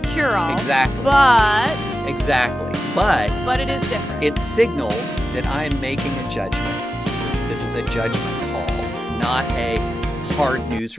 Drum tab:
CC |----------------|----------------|----------------|x---------------|
HH |x-x-xxx-x-x-x-x-|x-x-x-xxx-x-x-x-|x-x-xxx-x-x-x-x-|--x-x-x-x-x-x-x-|
SD |----o-------o---|----o-------o---|----o-------o---|----o-------o---|
BD |o-----o-o-o-----|o-----o-o-o-----|o-----o-o-o-----|o-----o---o-----|

CC |----------------|
HH |x-x-x-x-x-x-x-o-|
SD |----o-------o---|
BD |o-----o-o-o-----|